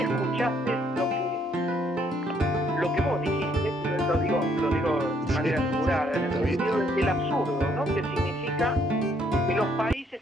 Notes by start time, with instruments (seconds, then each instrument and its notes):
Already playing: kora D3 A3 D4 E4 F4 G4 A4
0.06 kora C3, steel-string acoustic guitar D4
0.18 steel-string acoustic guitar D4
0.24 kora E4
0.38 steel-string acoustic guitar C4, kora D4
0.67 kora C3 C4
0.96 steel-string acoustic guitar F4, kora A4
1.11 kora C4
1.53 kora F3, steel-string acoustic guitar C4
1.68 kora B4
1.97 kora C4 A4
2.11 steel-string acoustic guitar D4
2.26 kora G4
2.35 steel-string acoustic guitar G4
2.40 kora D3, steel-string acoustic guitar F4, djembe bass
2.54 kora A4, djembe tone
2.68 kora E4
2.84 steel-string acoustic guitar F4, djembe slap
2.98 kora D3, djembe bass
3.26 kora D4, steel-string acoustic guitar G4, djembe slap, djembe tone
3.42 kora D4, djembe slap
3.54 steel-string acoustic guitar A4, kora A4, djembe slap, djembe bass
3.84 kora D3
3.99 steel-string acoustic guitar F4, kora F4, djembe tone
4.15 djembe bass
4.29 kora A3 G4
4.42 steel-string acoustic guitar E4
4.57 kora E4, djembe slap
4.71 kora C3, djembe bass
4.86 kora G4, djembe tone
5.00 kora D4, steel-string acoustic guitar D4
5.15 djembe slap
5.27 kora C3, steel-string acoustic guitar D4, djembe bass
5.57 steel-string acoustic guitar C4, kora C4, djembe slap, djembe tone
5.72 kora C4, djembe slap
5.87 kora C5, djembe slap, djembe bass
6.14 kora F3, steel-string acoustic guitar B3
6.30 kora A4, djembe tone
6.44 djembe bass
6.59 kora C4 B4
6.72 steel-string acoustic guitar C4
6.88 kora G4, djembe slap
7.01 kora D3, steel-string acoustic guitar F4, djembe bass
7.17 djembe tone
7.31 kora E4
7.45 steel-string acoustic guitar F4, djembe slap
7.60 kora D3, djembe bass
7.86 kora D4, steel-string acoustic guitar G4, djembe slap, djembe tone
8.03 kora D4, djembe slap
8.16 steel-string acoustic guitar A4, kora A4, djembe slap, djembe bass
8.47 kora D3
8.59 steel-string acoustic guitar F4, djembe tone
8.76 djembe bass
8.90 kora A3
9.01 steel-string acoustic guitar G4
9.19 kora E4, djembe slap
9.32 kora C3, steel-string acoustic guitar F4, djembe bass
9.48 kora G4, djembe tone
9.60 kora D4, steel-string acoustic guitar E4
9.77 djembe slap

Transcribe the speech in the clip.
escuchaste lo que lo que vos dijiste, lo digo, lo digo de manera figurada, en el sentido del absurdo, ¿no? Que significa que los países